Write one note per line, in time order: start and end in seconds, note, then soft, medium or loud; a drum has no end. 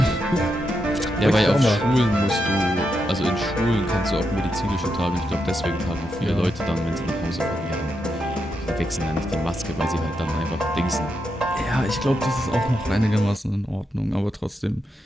0.00 0.78 D2 loud
0.00 0.14 E3 medium
0.00 0.14 E4 medium
0.00 0.18 C5 medium
0.00 0.14 E5 medium
0.00 0.18 E5 loud
0.00 cowbell medium
0.04 high conga soft
0.04 short guiro medium
0.04 maracas medium
0.20 0.29 E3 medium
0.20 0.33 A3 medium
0.20 0.33 A4 medium
0.20 0.69 A4 medium
0.20 0.69 C5 medium
0.20 0.34 A5 medium
0.20 cowbell medium
0.20 high conga medium
0.20 short guiro medium
0.20 maracas soft
0.36 0.63 C3 medium
0.36 0.62 D3 medium
0.36 0.63 D4 medium
0.36 0.63 D5 medium
0.36 cowbell loud
0.36 high conga soft
0.36 long guiro medium
0.36 maracas medium
0.53 high conga soft
0.53 maracas soft
0.68 0.81 F3 medium
0.68 0.82 F4 medium
0.68 0.82 F5 medium
0.68 cowbell medium
0.68 high conga loud
0.68 short guiro medium
0.68 maracas medium
0.84 1.29 A1 loud
0.84 1.10 D3 loud
0.84 0.93 D3 medium
0.84 1.10 D4 medium
0.84 1.10 D5 loud
0.84 high conga soft
0.84 short guiro medium
0.84 maracas soft
1.00 1.17 D3 medium
1.00 cowbell loud
1.00 high conga soft
1.00 long guiro medium
1.00 maracas medium
1.16 1.29 F3 medium
1.16 1.30 F4 medium
1.16 1.30 F5 medium
1.16 high conga soft
1.16 maracas soft
1.31 2.06 A1 loud
1.31 1.50 E3 medium
1.31 1.46 A3 medium
1.31 1.46 A4 medium
1.31 1.46 A5 medium
1.31 cowbell medium
1.31 high conga soft
1.31 short guiro medium
1.31 maracas medium
1.47 1.75 E4 medium
1.47 1.75 E5 medium
1.47 1.75 E6 medium
1.47 high conga medium
1.47 short guiro medium
1.47 maracas soft
1.63 2.35 C3 medium
1.63 cowbell loud
1.63 high conga soft
1.63 long guiro medium
1.63 maracas medium
1.80 2.07 A3 medium
1.80 2.07 A4 medium
1.80 2.07 A5 medium
1.80 high conga soft
1.80 maracas soft
1.96 2.11 A4 medium
1.96 2.11 D5 loud
1.96 cowbell medium
1.96 high conga medium
1.96 short guiro medium
1.96 maracas medium
2.11 2.56 E2 loud
2.11 2.25 E4 medium
2.11 2.28 C5 medium
2.11 2.25 E5 medium
2.11 2.28 E5 loud
2.11 2.26 E6 medium
2.11 high conga soft
2.11 short guiro medium
2.11 maracas soft
2.28 2.41 A3 medium
2.28 2.42 A4 medium
2.28 2.73 E5 medium
2.28 2.73 G5 loud
2.28 2.42 A5 medium
2.28 cowbell loud
2.28 high conga soft
2.28 low conga medium
2.28 long guiro medium
2.28 maracas medium
2.44 2.71 E3 medium
2.44 2.71 E4 medium
2.44 2.71 E5 medium
2.44 cowbell medium
2.44 high conga soft
2.44 low conga medium
2.44 maracas soft
2.59 3.34 D2 medium
2.59 cowbell medium
2.59 high conga soft
2.59 short guiro medium
2.59 maracas medium
2.76 2.85 E3 medium
2.76 2.90 A3 medium
2.76 3.06 A4 medium
2.76 2.90 A4 medium
2.76 3.06 D5 loud
2.76 2.90 A5 medium
2.76 cowbell medium
2.76 high conga medium
2.76 short guiro medium
2.76 maracas soft
2.92 3.18 C3 medium
2.92 3.18 D3 medium
2.92 3.19 D4 medium
2.92 3.19 D5 medium
2.92 cowbell loud
2.92 high conga soft
2.92 long guiro medium
2.92 maracas medium
3.08 high conga soft
3.08 maracas soft
3.24 3.38 F3 medium
3.24 3.38 F4 medium
3.24 3.32 A4 medium
3.24 3.32 D5 medium
3.24 3.38 F5 medium
3.24 cowbell medium
3.24 high conga loud
3.24 short guiro medium
3.24 maracas medium
3.39 3.84 A1 loud
3.39 3.67 D3 medium
3.39 3.49 D3 medium
3.39 3.67 D4 medium
3.39 3.86 F4 medium
3.39 3.85 A4 medium
3.39 3.67 D5 medium
3.39 high conga soft
3.39 short guiro medium
3.39 maracas soft
3.56 3.73 D3 medium
3.56 cowbell loud
3.56 high conga soft
3.56 long guiro medium
3.56 maracas medium
3.72 3.85 F3 medium
3.72 3.86 F4 medium
3.72 3.86 F5 medium
3.72 high conga soft
3.72 maracas soft
3.87 4.62 A1 medium
3.87 4.05 E3 medium
3.87 4.01 A3 medium
3.87 4.02 A4 medium
3.87 4.02 A5 medium
3.87 cowbell medium
3.87 high conga soft
3.87 short guiro medium
3.87 maracas medium
4.04 4.18 E4 medium
4.04 4.17 E5 medium
4.04 4.18 E6 medium
4.04 high conga medium
4.04 short guiro medium
4.04 maracas soft
4.20 4.66 G3 medium
4.20 4.66 B3 medium
4.20 4.66 C4 medium
4.20 cowbell loud
4.20 high conga soft
4.20 long guiro medium
4.20 maracas medium
4.35 4.52 G5 medium
4.35 high conga soft
4.35 maracas soft
4.52 4.68 A5 medium
4.52 cowbell medium
4.52 high conga medium
4.52 short guiro medium
4.52 maracas medium
4.68 5.13 E2 medium
4.68 4.83 B5 loud
4.68 high conga soft
4.68 short guiro medium
4.68 maracas soft
4.83 4.98 G3 soft
4.83 4.98 B3 soft
4.83 4.99 C4 medium
4.83 5.00 C6 loud
4.83 cowbell loud
4.83 high conga soft
4.83 low conga medium
4.83 long guiro medium
4.83 maracas medium
4.99 5.16 A5 medium
4.99 cowbell medium
4.99 high conga soft
4.99 maracas soft
5.15 5.90 D2 medium
5.15 5.31 G5 medium
5.15 cowbell medium
5.15 high conga soft
5.15 short guiro medium
5.15 maracas medium
5.31 5.48 E5 medium
5.31 cowbell medium
5.31 high conga medium
5.31 short guiro medium
5.31 maracas soft
5.47 5.63 F5 medium
5.47 cowbell loud
5.47 high conga soft
5.47 long guiro medium
5.47 maracas medium
5.63 6.72 F3 medium
5.63 6.72 C4 medium
5.63 6.59 E4 medium
5.63 5.74 C5 medium
5.63 high conga soft
5.63 maracas soft
5.79 cowbell medium
5.79 high conga loud
5.79 short guiro medium
5.79 maracas medium
5.95 6.25 D2 loud
5.95 high conga soft
5.95 short guiro medium
5.95 maracas soft
6.11 cowbell loud
6.11 high conga soft
6.11 long guiro medium
6.11 maracas medium
6.28 6.42 B1 medium
6.28 high conga soft
6.28 maracas soft
6.43 7.18 A1 medium
6.43 cowbell medium
6.43 high conga soft
6.43 short guiro medium
6.43 maracas medium
6.60 7.05 E4 medium
6.60 7.05 A4 medium
6.60 7.05 C5 medium
6.60 7.05 E5 medium
6.60 high conga medium
6.60 short guiro medium
6.60 maracas soft
6.76 cowbell loud
6.76 high conga soft
6.76 long guiro medium
6.76 maracas medium
6.91 7.13 G3 medium
6.91 7.13 B3 medium
6.91 7.14 C4 medium
6.91 high conga soft
6.91 maracas soft
7.07 7.38 D4 medium
7.07 7.38 D5 medium
7.07 cowbell medium
7.07 high conga medium
7.07 short guiro medium
7.07 maracas medium
7.23 7.68 E2 medium
7.23 high conga soft
7.23 short guiro medium
7.23 maracas soft
7.39 7.54 G3 soft
7.39 7.54 B3 soft
7.39 7.55 C4 medium
7.39 7.70 E4 medium
7.39 7.70 A4 medium
7.39 7.70 C5 medium
7.39 7.70 E5 medium
7.39 cowbell loud
7.39 high conga soft
7.39 low conga medium
7.39 long guiro medium
7.39 maracas medium
7.56 cowbell medium
7.56 high conga soft
7.56 maracas soft
7.71 8.46 D2 medium
7.71 7.88 C4 soft
7.71 7.88 G4 soft
7.71 7.88 A4 soft
7.71 7.88 C5 medium
7.71 cowbell medium
7.71 high conga soft
7.71 short guiro medium
7.71 maracas medium
7.88 cowbell medium
7.88 high conga medium
7.88 short guiro medium
7.88 maracas soft
8.03 8.25 F3 medium
8.03 8.25 C4 medium
8.03 8.26 E4 medium
8.03 cowbell loud
8.03 high bongo medium
8.03 high conga soft
8.03 long guiro medium
8.03 maracas medium
8.20 8.65 G4 medium
8.20 8.65 G5 loud
8.20 high conga soft
8.20 maracas soft
8.36 cowbell medium
8.36 high bongo medium
8.36 high conga loud
8.36 short guiro medium
8.36 maracas medium
8.51 8.96 A1 loud
8.51 high bongo medium
8.51 high conga soft
8.51 short guiro medium
8.51 maracas soft
8.68 8.98 F4 medium
8.68 8.98 C5 medium
8.68 8.98 D5 medium
8.68 8.98 F5 medium
8.68 cowbell loud
8.68 high conga soft
8.68 long guiro medium
8.68 maracas medium
8.84 low bongo medium
8.84 high conga soft
8.84 maracas soft
8.99 9.74 A1 medium
8.99 9.30 G4 medium
8.99 9.30 G5 medium
8.99 cowbell medium
8.99 low bongo medium
8.99 high conga soft
8.99 short guiro medium
8.99 maracas medium
9.16 low bongo loud
9.16 high conga medium
9.16 short guiro medium
9.16 maracas soft
9.32 9.48 E4 medium
9.32 9.48 A4 soft
9.32 9.48 C5 soft
9.32 9.48 E5 medium
9.32 cowbell loud
9.32 long guiro medium
9.32 maracas medium
9.49 high conga soft
9.49 maracas soft
9.64 cowbell medium
9.64 high conga medium
9.64 short guiro medium
9.64 maracas medium
9.80 10.25 E2 loud
9.80 10.01 G3 medium
9.80 10.02 B3 medium
9.80 10.02 C4 medium
9.80 10.25 C5 medium
9.80 10.25 G5 medium
9.80 10.25 A5 medium
9.80 10.25 C6 loud
9.80 high conga soft
9.80 short guiro medium
9.80 maracas soft
9.97 cowbell loud
9.97 high conga soft
9.97 low conga medium
9.97 long guiro medium
9.97 maracas medium
10.13 cowbell medium
10.13 high conga soft
10.13 maracas soft
10.28 11.03 D2 medium
10.28 10.58 B4 medium
10.28 10.58 B5 medium
10.28 cowbell medium
10.28 high conga soft
10.28 short guiro medium
10.28 maracas medium
10.45 cowbell medium
10.45 high conga medium
10.45 short guiro medium
10.45 maracas soft
10.60 10.90 C5 medium
10.60 10.90 F5 medium
10.60 10.90 A5 medium
10.60 10.90 C6 loud
10.60 cowbell loud
10.60 high conga soft
10.60 long guiro medium
10.60 maracas medium
10.76 10.97 F3 medium
10.76 10.98 C4 medium
10.76 10.98 E4 medium
10.76 high conga soft
10.76 maracas soft
10.92 11.08 A4 medium
10.92 11.08 D5 medium
10.92 11.08 F5 medium
10.92 11.08 A5 medium
10.92 cowbell medium
10.92 high conga loud
10.92 short guiro medium
10.92 maracas medium
11.08 11.38 A1 loud
11.08 high conga soft
11.08 short guiro medium
11.08 maracas soft
11.24 cowbell loud
11.24 high conga soft
11.24 long guiro medium
11.24 maracas medium
11.40 11.55 G1 medium
11.40 11.85 C5 loud
11.40 11.85 F5 medium
11.40 11.85 A5 medium
11.40 11.85 C6 loud
11.40 high conga soft
11.40 maracas soft
11.57 12.31 A1 medium
11.57 cowbell medium
11.57 high conga soft
11.57 short guiro medium
11.57 maracas medium
11.73 high conga medium
11.73 short guiro medium
11.73 maracas soft
11.88 12.18 B4 medium
11.88 12.18 B5 medium
11.88 cowbell loud
11.88 high conga soft
11.88 long guiro medium
11.88 maracas medium
12.04 12.26 G3 medium
12.04 12.26 B3 medium
12.04 12.26 C4 medium
12.04 high conga soft
12.04 maracas soft
12.20 12.51 C5 medium
12.20 12.51 G5 medium
12.20 12.51 A5 medium
12.20 12.51 C6 loud
12.20 cowbell medium
12.20 high conga medium
12.20 short guiro medium
12.20 maracas medium
12.37 12.81 E2 loud
12.37 high conga soft
12.37 short guiro medium
12.37 maracas soft
12.53 12.63 A4 medium
12.53 12.63 C5 medium
12.53 12.63 E5 medium
12.53 12.62 A5 loud
12.53 cowbell loud
12.53 high conga soft
12.53 low conga medium
12.53 long guiro medium
12.53 maracas medium
12.69 cowbell medium
12.69 high conga soft
12.69 maracas soft
12.85 13.37 D2 medium
12.85 12.99 G3 medium
12.85 12.99 B3 soft
12.85 13.00 C4 medium
12.85 cowbell medium
12.85 high conga soft
12.85 short guiro medium
12.85 maracas medium
13.01 cowbell medium
13.01 high conga medium
13.01 short guiro medium
13.01 maracas soft
13.17 cowbell loud
13.17 high conga soft
13.17 long guiro medium
13.17 maracas medium
13.33 high conga soft
13.33 maracas soft